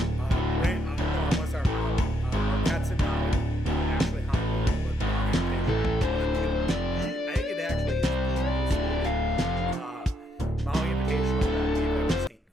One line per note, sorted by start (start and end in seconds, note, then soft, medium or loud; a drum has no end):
0.00 0.29 D1 medium
0.00 0.25 D2 medium
0.00 0.25 A2 medium
0.31 0.63 D1 medium
0.31 0.64 D2 loud
0.31 0.64 A2 medium
0.31 0.64 D3 loud
0.31 kick loud
0.31 ride medium
0.64 0.96 D1 medium
0.64 0.92 D2 medium
0.64 0.92 A2 medium
0.64 kick medium
0.64 ride medium
0.98 1.30 D1 medium
0.98 1.31 D2 medium
0.98 1.32 A2 medium
0.98 1.32 D3 medium
0.98 ride medium
1.31 1.64 D1 medium
1.31 1.59 D2 medium
1.31 1.59 A2 medium
1.31 snare loud
1.31 ride medium
1.65 1.96 A1 medium
1.65 1.99 A2 medium
1.65 1.99 E3 medium
1.65 1.99 A3 loud
1.65 kick loud
1.65 ride medium
1.98 2.30 D1 medium
1.98 2.27 D2 medium
1.98 2.27 A2 medium
1.98 kick medium
1.98 ride medium
2.32 2.64 G#1 loud
2.32 2.66 G#2 medium
2.32 2.66 D#3 medium
2.32 2.66 G#3 medium
2.32 ride medium
2.65 2.97 D1 medium
2.65 2.94 D2 medium
2.65 2.94 A2 medium
2.65 snare loud
2.65 ride medium
2.99 3.31 D1 medium
2.99 3.32 D2 medium
2.99 3.33 A2 medium
2.99 3.33 D3 medium
2.99 kick medium
2.99 ride medium
3.33 3.64 D1 medium
3.33 3.60 D2 medium
3.33 3.61 A2 medium
3.33 kick medium
3.33 ride medium
3.65 3.97 D1 medium
3.65 3.99 D2 medium
3.65 3.99 A2 medium
3.65 4.00 D3 medium
3.65 ride medium
4.00 4.31 D1 medium
4.00 4.27 D2 medium
4.00 4.27 A2 medium
4.00 snare loud
4.00 ride medium
4.33 4.65 A1 medium
4.33 4.67 A2 medium
4.33 4.67 E3 medium
4.33 4.67 A3 medium
4.33 kick loud
4.33 ride medium
4.67 4.98 D1 medium
4.67 4.95 D2 medium
4.67 4.95 A2 medium
4.67 kick medium
4.67 ride medium
5.00 5.32 G#1 loud
5.00 5.33 G#2 medium
5.00 5.34 D#3 medium
5.00 5.34 G#3 medium
5.00 ride medium
5.33 5.66 F1 medium
5.33 5.67 F2 medium
5.33 5.67 C3 medium
5.33 5.68 F3 loud
5.33 snare loud
5.33 ride medium
5.67 6.00 A1 medium
5.67 6.01 A2 medium
5.67 6.01 E3 loud
5.67 6.01 A3 loud
5.67 6.00 A4 medium
5.67 high tom medium
5.85 floor tom medium
6.01 6.65 D1 medium
6.01 6.69 D2 medium
6.01 6.69 A2 medium
6.01 6.35 D3 medium
6.01 6.69 D3 medium
6.01 6.35 A3 medium
6.01 6.35 D4 medium
6.01 6.33 F4 medium
6.01 6.32 A4 medium
6.01 6.69 C5 medium
6.01 kick medium
6.01 closed hi-hat medium
6.34 6.67 D4 soft
6.34 6.68 F4 soft
6.34 6.68 A4 soft
6.34 closed hi-hat medium
6.68 7.00 F1 medium
6.68 7.02 F2 medium
6.68 7.02 C3 medium
6.68 7.02 F3 medium
6.68 7.02 A3 soft
6.68 7.03 D4 soft
6.68 7.02 F4 medium
6.68 7.00 A4 soft
6.68 7.36 D5 medium
6.68 snare loud
6.68 closed hi-hat medium
7.02 8.04 D4 soft
7.02 8.04 F4 soft
7.02 8.03 A4 soft
7.02 closed hi-hat medium
7.35 7.88 D5 medium
7.35 kick medium
7.35 closed hi-hat medium
7.69 8.01 D1 medium
7.69 7.98 D2 soft
7.69 7.98 A2 medium
7.69 closed hi-hat medium
7.87 8.38 C5 medium
7.87 snare soft
8.02 8.68 C2 medium
8.02 8.37 C3 soft
8.02 8.71 C3 medium
8.02 8.37 G3 medium
8.02 8.71 G3 medium
8.02 8.37 C4 soft
8.02 8.71 C4 medium
8.02 8.35 G4 medium
8.02 snare medium
8.02 closed hi-hat medium
8.36 8.71 G3 soft
8.36 8.71 C4 soft
8.36 8.71 G4 medium
8.36 9.08 D5 medium
8.36 closed hi-hat medium
8.70 9.35 D1 medium
8.70 9.38 D2 medium
8.70 9.38 A2 medium
8.70 9.05 D3 medium
8.70 9.38 D3 medium
8.70 9.05 D4 medium
8.70 9.05 F4 medium
8.70 9.04 A4 medium
8.70 kick medium
8.70 closed hi-hat medium
9.05 9.38 D4 soft
9.05 9.38 F4 soft
9.05 9.39 A4 soft
9.05 9.69 F5 medium
9.05 closed hi-hat medium
9.38 9.70 F1 medium
9.38 9.72 F2 medium
9.38 9.72 C3 medium
9.38 9.73 D3 medium
9.38 9.72 F3 medium
9.38 9.73 D4 medium
9.38 9.72 F4 medium
9.38 9.71 A4 medium
9.38 snare medium
9.38 closed hi-hat medium
9.56 snare soft
9.72 10.75 D4 soft
9.72 10.74 F4 soft
9.72 10.74 A4 soft
9.72 closed hi-hat medium
10.06 kick medium
10.06 closed hi-hat medium
10.39 10.71 D1 medium
10.39 10.67 D2 medium
10.39 10.67 A2 medium
10.39 closed hi-hat medium
10.57 snare soft
10.73 11.37 C2 medium
10.73 11.40 C3 medium
10.73 11.08 C3 medium
10.73 11.41 G3 medium
10.73 11.07 G3 medium
10.73 11.41 C4 medium
10.73 11.07 C4 medium
10.73 11.05 G4 medium
10.73 snare medium
10.73 closed hi-hat medium
11.06 11.41 G3 soft
11.06 11.42 C4 soft
11.06 11.41 G4 medium
11.06 12.12 A4 medium
11.06 closed hi-hat medium
11.41 12.05 D1 medium
11.41 12.08 D2 medium
11.41 12.08 A2 medium
11.41 11.75 D3 medium
11.41 12.08 D3 loud
11.41 11.76 D4 medium
11.41 11.74 F4 medium
11.41 11.74 A4 medium
11.41 kick medium
11.41 closed hi-hat medium
11.75 12.08 D4 soft
11.75 12.08 F4 soft
11.75 12.09 A4 soft
11.75 closed hi-hat medium
12.08 12.27 F1 medium
12.08 12.27 F2 medium
12.08 12.27 C3 medium
12.08 12.27 D3 medium
12.08 12.27 F3 loud
12.08 12.27 D4 soft
12.08 12.27 F4 medium
12.08 12.27 A4 medium
12.08 12.27 C5 medium
12.08 snare loud
12.08 closed hi-hat medium